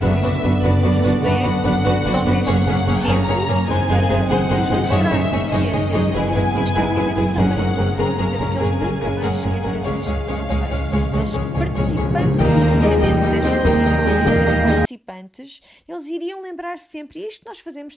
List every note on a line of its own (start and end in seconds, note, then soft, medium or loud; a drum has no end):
0.02 0.11 F#1 medium
0.02 0.10 F#2 medium
0.02 2.43 D3 medium
0.02 2.47 B3 medium
0.02 0.11 B3 medium
0.02 0.11 D4 medium
0.02 0.10 F#4 medium
0.02 0.10 B4 medium
0.02 0.62 E5 medium
0.23 0.31 F#1 medium
0.23 0.31 F#2 medium
0.23 0.32 B3 medium
0.23 0.32 D4 medium
0.23 0.31 F#4 medium
0.23 0.31 B4 medium
0.44 0.52 F#1 medium
0.44 0.52 F#2 medium
0.44 0.52 B3 medium
0.44 0.52 D4 medium
0.44 0.52 F#4 medium
0.44 0.52 B4 medium
0.63 0.72 F#1 medium
0.63 0.72 F#2 medium
0.63 0.72 B3 medium
0.63 0.72 D4 medium
0.63 0.72 F#4 medium
0.63 0.71 B4 medium
0.63 1.24 D5 medium
0.84 0.92 F#1 medium
0.84 0.92 F#2 medium
0.84 0.93 B3 medium
0.84 0.93 D4 medium
0.84 0.92 F#4 medium
0.84 0.92 B4 medium
1.04 1.13 F#1 medium
1.04 1.12 F#2 medium
1.04 1.13 B3 medium
1.04 1.13 D4 medium
1.04 1.12 F#4 medium
1.04 1.12 B4 medium
1.24 1.33 F#1 medium
1.24 1.32 F#2 medium
1.24 1.33 B3 medium
1.24 1.33 D4 medium
1.24 1.33 F#4 medium
1.24 1.33 B4 medium
1.24 2.44 F#5 loud
1.44 1.54 F#1 medium
1.44 1.53 F#2 medium
1.44 1.53 B3 medium
1.44 1.53 D4 medium
1.44 1.52 F#4 medium
1.44 1.52 B4 medium
1.64 1.74 F#1 medium
1.64 1.73 F#2 medium
1.64 1.74 B3 medium
1.64 1.74 D4 medium
1.64 1.72 F#4 medium
1.64 1.72 B4 medium
1.85 1.94 F#1 medium
1.85 1.93 F#2 medium
1.85 1.93 B3 medium
1.85 1.93 D4 medium
1.85 1.93 F#4 medium
1.85 1.94 B4 medium
2.05 2.14 F#1 medium
2.05 2.14 F#2 medium
2.05 2.13 B3 medium
2.05 2.13 D4 medium
2.05 2.13 F#4 medium
2.05 2.13 B4 medium
2.26 2.35 F#1 medium
2.26 2.35 F#2 medium
2.26 2.34 B3 medium
2.26 2.34 D4 medium
2.26 2.35 F#4 medium
2.26 2.34 B4 medium
2.46 2.55 F#1 medium
2.46 2.55 F#2 medium
2.46 3.52 C#3 medium
2.46 2.55 A#3 medium
2.46 3.52 A#3 medium
2.46 2.54 C#4 medium
2.46 2.55 G#4 medium
2.46 2.55 C#5 medium
2.46 3.07 F#5 loud
2.67 2.76 F#1 medium
2.67 2.75 F#2 medium
2.67 2.75 A#3 medium
2.67 2.75 C#4 medium
2.67 2.76 G#4 medium
2.67 2.76 C#5 medium
2.87 2.97 F#1 medium
2.87 2.96 F#2 medium
2.87 2.96 A#3 medium
2.87 2.96 C#4 medium
2.87 2.95 G#4 medium
2.87 2.95 C#5 medium
3.07 3.17 F#1 medium
3.07 3.17 F#2 medium
3.07 3.16 A#3 medium
3.07 3.17 C#4 medium
3.07 3.16 G#4 medium
3.07 3.17 C#5 medium
3.07 3.69 A#5 loud
3.29 3.37 F#1 medium
3.29 3.37 F#2 medium
3.29 3.37 A#3 medium
3.29 3.37 C#4 medium
3.29 3.37 G#4 medium
3.29 3.37 C#5 medium
3.49 3.58 F#1 medium
3.49 3.57 F#2 medium
3.49 3.57 A#3 medium
3.49 3.57 C#4 medium
3.49 3.57 G#4 medium
3.49 3.57 C#5 medium
3.69 3.78 F#1 medium
3.69 3.77 F#2 medium
3.69 6.11 D#3 medium
3.69 3.77 G#3 medium
3.69 4.89 C4 medium
3.69 3.77 D#4 medium
3.69 3.77 G#4 medium
3.69 3.77 C5 medium
3.69 4.29 G#5 loud
3.89 3.98 F#1 medium
3.89 3.97 F#2 medium
3.89 3.97 G#3 medium
3.89 3.97 D#4 medium
3.89 3.97 G#4 medium
3.89 3.98 C5 medium
4.10 4.19 F#1 medium
4.10 4.18 F#2 medium
4.10 4.18 G#3 medium
4.10 4.18 D#4 medium
4.10 4.18 G#4 medium
4.10 4.19 C5 medium
4.30 4.39 F#1 medium
4.30 4.38 F#2 medium
4.30 4.38 G#3 medium
4.30 4.38 D#4 medium
4.30 4.39 G#4 medium
4.30 4.39 C5 medium
4.30 4.90 F#5 loud
4.51 4.60 F#1 medium
4.51 4.59 F#2 medium
4.51 4.59 G#3 medium
4.51 4.59 D#4 medium
4.51 4.59 G#4 medium
4.51 4.59 C5 medium
4.70 4.80 F#1 medium
4.70 4.79 F#2 medium
4.70 4.79 G#3 medium
4.70 4.80 D#4 medium
4.70 4.79 G#4 medium
4.70 4.78 C5 medium
4.91 5.00 F#1 medium
4.91 5.00 F#2 medium
4.91 5.48 F#2 medium
4.91 5.00 G#3 medium
4.91 6.14 C#4 medium
4.91 5.00 D#4 medium
4.91 4.99 G#4 medium
4.91 4.99 C#5 medium
4.91 5.52 E5 loud
5.10 5.21 F#1 medium
5.10 5.20 F#2 medium
5.10 5.20 G#3 medium
5.10 5.20 D#4 medium
5.10 5.18 G#4 medium
5.10 5.19 C#5 medium
5.32 5.40 F#1 medium
5.32 5.40 F#2 medium
5.32 5.41 G#3 medium
5.32 5.41 D#4 medium
5.32 5.41 G#4 medium
5.32 5.41 C#5 medium
5.52 5.61 F#1 medium
5.52 5.60 F#2 medium
5.52 5.62 G#3 medium
5.52 5.61 D#4 medium
5.52 5.60 G#4 medium
5.52 5.60 C#5 medium
5.52 6.13 D#5 medium
5.72 5.82 F#1 medium
5.72 5.81 F#2 medium
5.72 5.82 G#3 medium
5.72 5.82 D#4 medium
5.72 5.80 G#4 medium
5.72 5.81 C#5 medium
5.94 6.03 F#1 medium
5.94 6.02 F#2 medium
5.94 6.02 G#3 medium
5.94 6.02 D#4 medium
5.94 6.02 G#4 medium
5.94 6.02 C#5 medium
6.14 6.24 F#1 medium
6.14 6.23 F#2 medium
6.14 7.38 E3 medium
6.14 6.23 G#3 medium
6.14 7.38 B3 medium
6.14 6.23 E4 medium
6.14 6.22 G#4 medium
6.14 6.23 B4 medium
6.14 7.38 G#5 loud
6.35 6.44 F#1 medium
6.35 6.43 F#2 medium
6.35 6.43 G#3 medium
6.35 6.43 E4 medium
6.35 6.43 G#4 medium
6.35 6.43 B4 medium
6.55 6.64 F#1 medium
6.55 6.64 F#2 medium
6.55 6.63 G#3 medium
6.55 6.63 E4 medium
6.55 6.63 G#4 medium
6.55 6.63 B4 medium
6.75 6.85 F#1 medium
6.75 6.84 F#2 medium
6.75 6.84 G#3 medium
6.75 6.84 E4 medium
6.75 6.83 G#4 medium
6.75 6.83 B4 medium
6.96 7.04 F#1 medium
6.96 7.05 F#2 medium
6.96 7.04 G#3 medium
6.96 7.05 E4 medium
6.96 7.05 G#4 medium
6.96 7.04 B4 medium
7.17 7.25 F#1 medium
7.17 7.25 F#2 medium
7.17 7.25 G#3 medium
7.17 7.25 E4 medium
7.17 7.25 G#4 medium
7.17 7.25 B4 medium
7.37 7.45 F#1 medium
7.37 7.45 F#2 medium
7.37 7.95 F#2 medium
7.37 12.16 C#3 medium
7.37 7.46 G#3 medium
7.37 9.83 A#3 medium
7.37 7.46 C#4 medium
7.37 7.45 G#4 medium
7.37 7.46 A#4 medium
7.37 7.98 F#5 loud
7.57 7.66 F#1 medium
7.57 7.67 F#2 medium
7.57 7.66 G#3 medium
7.57 7.66 C#4 soft
7.57 7.65 G#4 medium
7.57 7.65 A#4 soft
7.78 7.87 F#1 medium
7.78 7.86 F#2 medium
7.78 7.87 G#3 soft
7.78 7.87 C#4 medium
7.78 7.86 G#4 soft
7.78 7.86 A#4 soft
7.98 8.07 F#1 medium
7.98 8.07 F#2 medium
7.98 8.07 G#3 medium
7.98 8.07 C#4 medium
7.98 8.07 G#4 medium
7.98 8.06 A#4 medium
7.98 8.59 A#5 medium
8.18 8.28 F#1 medium
8.18 8.27 F#2 medium
8.18 8.28 G#3 medium
8.18 8.28 C#4 soft
8.18 8.26 G#4 soft
8.18 8.27 A#4 soft
8.39 8.49 F#1 medium
8.39 8.48 F#2 medium
8.39 8.48 G#3 soft
8.39 8.49 C#4 medium
8.39 8.47 G#4 medium
8.39 8.47 A#4 medium
8.59 8.69 F#1 medium
8.59 8.69 F#2 medium
8.59 8.69 G#3 soft
8.59 8.69 C#4 soft
8.59 8.67 G#4 medium
8.59 8.67 A#4 medium
8.59 9.22 G#5 medium
8.81 8.90 F#1 soft
8.81 8.90 F#2 soft
8.81 8.90 G#3 soft
8.81 8.90 C#4 soft
8.81 8.89 G#4 soft
8.81 8.89 A#4 soft
9.01 9.11 F#1 medium
9.01 9.10 F#2 medium
9.01 9.11 G#3 soft
9.01 9.11 C#4 soft
9.01 9.09 G#4 soft
9.01 9.09 A#4 soft
9.22 9.32 F#1 medium
9.22 9.31 F#2 medium
9.22 9.32 G#3 soft
9.22 9.32 C#4 soft
9.22 9.30 G#4 medium
9.22 9.30 A#4 medium
9.22 9.44 F#5 medium
9.43 9.52 F#1 medium
9.43 9.52 F#2 soft
9.43 9.53 G#3 soft
9.43 9.53 C#4 soft
9.43 9.51 G#4 soft
9.43 9.51 A#4 soft
9.43 9.65 G#5 medium
9.64 9.74 F#1 medium
9.64 9.73 F#2 medium
9.64 9.73 G#3 soft
9.64 9.73 C#4 soft
9.64 9.72 G#4 soft
9.64 9.72 A#4 soft
9.64 9.86 F#5 medium
9.85 9.94 C#2 medium
9.85 9.95 C#2 medium
9.85 9.93 C#3 soft
9.85 9.94 G#3 medium
9.85 12.19 G#3 soft
9.85 9.94 C#4 soft
9.85 9.93 G#4 soft
9.85 9.93 C#5 soft
9.85 11.77 F5 medium
9.94 10.01 C#3 soft
10.02 10.09 C#3 soft
10.07 10.15 C#2 medium
10.07 10.16 C#2 soft
10.07 10.16 G#3 soft
10.07 10.16 C#4 soft
10.07 10.15 G#4 soft
10.07 10.15 C#5 soft
10.18 10.24 C#3 soft
10.26 10.37 C#2 soft
10.26 10.32 C#3 soft
10.26 10.37 G#3 soft
10.26 10.37 C#4 soft
10.26 10.36 G#4 soft
10.26 10.37 C#5 soft
10.33 10.40 C#3 soft
10.41 10.47 C#3 soft
10.49 10.58 C#2 medium
10.49 10.55 C#3 soft
10.49 10.57 G#3 soft
10.49 10.57 C#4 soft
10.49 10.57 G#4 medium
10.49 10.57 C#5 soft
10.56 10.63 C#3 soft
10.64 10.71 C#3 soft
10.71 10.79 C#2 soft
10.71 10.78 C#3 soft
10.71 10.80 G#3 soft
10.71 10.79 C#4 soft
10.71 10.79 G#4 soft
10.71 10.79 C#5 soft
10.79 10.86 C#3 soft
10.87 10.94 C#3 soft
10.92 11.00 C#2 soft
10.92 11.01 C#2 medium
10.92 11.02 C#3 soft
10.92 11.01 G#3 soft
10.92 11.01 C#4 soft
10.92 11.00 G#4 soft
10.92 11.00 C#5 soft
11.04 11.09 C#3 soft
11.10 11.21 C#2 medium
11.10 11.22 C#2 medium
11.10 11.17 C#3 medium
11.10 11.22 G#3 soft
11.10 11.22 C#4 soft
11.10 11.22 G#4 soft
11.10 11.21 C#5 soft
11.19 11.25 C#3 medium
11.26 11.32 C#3 medium
11.34 11.42 C#2 soft
11.34 11.43 C#2 soft
11.34 11.40 C#3 medium
11.34 11.43 G#3 soft
11.34 11.43 C#4 soft
11.34 11.42 G#4 soft
11.34 11.42 C#5 soft
11.41 11.48 C#3 medium
11.49 11.56 C#3 medium
11.55 11.64 C#2 soft
11.55 11.62 C#3 medium
11.55 11.64 G#3 soft
11.55 11.64 C#4 soft
11.55 11.63 G#4 soft
11.55 11.63 C#5 soft
11.64 11.70 C#3 medium
11.71 11.78 C#3 medium
11.76 11.85 C#2 soft
11.76 11.86 C#2 soft
11.76 11.85 C#3 medium
11.76 11.85 G#3 soft
11.76 11.85 C#4 soft
11.76 11.84 G#4 medium
11.76 11.84 C#5 soft
11.86 11.93 C#3 medium
11.94 12.06 C#2 soft
11.94 12.01 C#3 medium
11.94 12.06 G#3 soft
11.94 12.05 G#4 soft
11.94 12.05 C#5 soft
11.99 12.07 C#2 soft
11.99 12.09 C#3 medium
11.99 12.07 C#4 soft
12.10 12.17 C#3 medium
12.18 12.27 C#2 soft
12.18 12.28 C#2 soft
12.18 12.24 C#3 medium
12.18 12.27 G#3 soft
12.18 12.27 C#4 soft
12.18 12.27 G#4 soft
12.18 12.27 C#5 soft
12.25 12.32 C#3 loud
12.39 12.96 D#2 medium
12.39 12.99 D#3 medium
12.39 12.48 G3 medium
12.39 12.79 A#3 loud
12.39 12.49 D#4 medium
12.39 12.80 A#4 loud
12.39 12.47 D#5 medium
12.39 14.85 D#5 medium
12.39 12.47 G5 medium
12.39 14.85 G5 medium
12.39 12.79 A#5 medium
12.39 concert bass drum medium
12.39 snare medium
12.39 crash medium
12.39 tam-tam medium
12.61 12.69 G3 medium
12.61 12.70 D#4 medium
12.61 12.69 D#5 medium
12.61 12.69 G5 medium
12.81 12.89 D#3 medium
12.81 12.89 G3 medium
12.81 12.91 G3 medium
12.81 13.03 G#3 medium
12.81 12.91 D#4 medium
12.81 13.02 G#4 loud
12.81 12.90 D#5 medium
12.81 12.90 G5 medium
12.81 13.03 G#5 medium
12.81 snare soft
13.01 13.58 D#2 medium
13.01 13.43 G3 medium
13.01 13.10 G3 medium
13.01 13.10 D#4 medium
13.01 13.44 G4 medium
13.01 13.09 D#5 medium
13.01 13.10 G5 medium
13.01 13.43 G5 medium
13.01 concert bass drum medium
13.01 snare medium
13.23 13.31 G3 medium
13.23 13.31 D#4 medium
13.23 13.32 D#5 medium
13.23 13.32 G5 medium
13.43 13.51 D#3 medium
13.43 13.52 G3 medium
13.43 13.52 C4 medium
13.43 13.52 D#4 medium
13.43 13.64 C5 medium
13.43 13.52 D#5 medium
13.43 13.53 G5 medium
13.43 13.65 C6 medium
13.43 snare soft
13.64 14.19 D#2 medium
13.64 13.73 G3 medium
13.64 14.05 A#3 medium
13.64 13.73 D#4 medium
13.64 14.06 A#4 medium
13.64 13.74 D#5 medium
13.64 14.28 G5 medium
13.64 13.74 G5 medium
13.64 14.06 A#5 medium
13.64 concert bass drum medium
13.64 snare medium
13.85 13.94 G3 medium
13.85 13.94 D#4 medium
13.85 13.94 D#5 medium
13.85 13.94 G5 medium
13.85 snare medium
14.05 14.14 D#3 medium
14.05 14.14 G3 medium
14.05 14.26 G#3 medium
14.05 14.14 D#4 medium
14.05 14.27 G#4 loud
14.05 14.14 D#5 medium
14.05 14.15 G5 medium
14.05 14.26 G#5 medium
14.05 snare soft
14.26 14.81 D#2 medium
14.26 14.34 G3 medium
14.26 14.67 A#3 medium
14.26 14.35 D#4 medium
14.26 14.67 A#4 loud
14.26 14.35 D#5 medium
14.26 14.85 F5 medium
14.26 14.35 G5 medium
14.26 14.68 A#5 medium
14.26 concert bass drum medium
14.26 snare medium
14.47 14.56 G3 medium
14.47 14.55 D#4 medium
14.47 14.55 D#5 medium
14.47 14.55 G5 medium
14.47 snare medium
14.67 14.75 D#3 medium
14.67 14.76 G3 medium
14.67 14.75 G3 medium
14.67 14.85 G#3 medium
14.67 14.76 D#4 medium
14.67 14.85 G#4 loud
14.67 14.76 D#5 medium
14.67 14.76 G5 medium
14.67 14.85 G#5 medium
14.67 snare soft